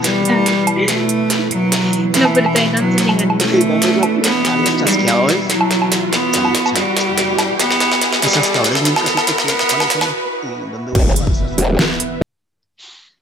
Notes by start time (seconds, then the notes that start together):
Already playing: B2 E3 E4 B4, riser
0.04 G3, snare, closed hi-hat
0.25 closed hi-hat
0.46 snare, closed hi-hat
0.67 closed hi-hat, low woodblock
0.88 A3, snare, closed hi-hat
1.09 closed hi-hat
1.30 snare, closed hi-hat
1.51 F#3, closed hi-hat
1.72 snare, closed hi-hat
1.93 closed hi-hat
2.14 E3, snare, closed hi-hat
2.25 low woodblock
2.35 closed hi-hat
2.46 low woodblock
2.56 snare, closed hi-hat
2.77 F#3, closed hi-hat
2.98 snare, closed hi-hat
3.09 low woodblock
3.19 closed hi-hat
3.30 low woodblock
3.40 A3, snare, closed hi-hat
3.61 closed hi-hat
3.82 snare, closed hi-hat
4.03 closed hi-hat, low woodblock
4.24 B3 F#4, snare, closed hi-hat
4.45 snare, closed hi-hat
4.66 snare, closed hi-hat
4.87 G3, snare, open hi-hat
5.08 snare, closed hi-hat
5.29 snare, closed hi-hat
5.50 F#3, snare, closed hi-hat
5.61 low woodblock
5.71 snare, closed hi-hat
5.82 low woodblock
5.92 snare, closed hi-hat
6.13 B3, snare, closed hi-hat
6.34 snare, closed hi-hat
6.45 low woodblock
6.55 snare, open hi-hat
6.66 low woodblock
6.76 G3, snare, closed hi-hat
6.97 snare, closed hi-hat
7.18 snare, closed hi-hat
7.39 snare, closed hi-hat, low woodblock
7.59 B3, snare, closed hi-hat
7.71 snare
7.80 snare, closed hi-hat
7.92 snare
8.01 snare, closed hi-hat
8.13 snare
8.22 G3, snare, open hi-hat
8.33 snare
8.43 snare, closed hi-hat
8.54 snare
8.64 snare, closed hi-hat
8.75 snare
8.85 B3, snare, closed hi-hat
8.96 snare, low woodblock
9.06 snare, closed hi-hat
9.17 snare, low woodblock
9.27 snare, closed hi-hat
9.38 snare
9.48 B3, snare, closed hi-hat
9.59 snare
9.69 snare, closed hi-hat
9.80 snare, low woodblock
9.90 snare, open hi-hat
10.01 snare, low woodblock
10.95 E1 E3 B3 B4 E5, kick, crash, impact
11.16 closed hi-hat
11.27 kick
11.58 E1, open hi-hat
11.79 snare
12.00 closed hi-hat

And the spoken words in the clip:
Ah. No, pero todavía no nos llegará Ok, vamos rápido a los chasqueadores. Chan, chan, chan. Los chasqueadores nunca supe qué, cuáles son, en dónde ubico a los chasqueadores.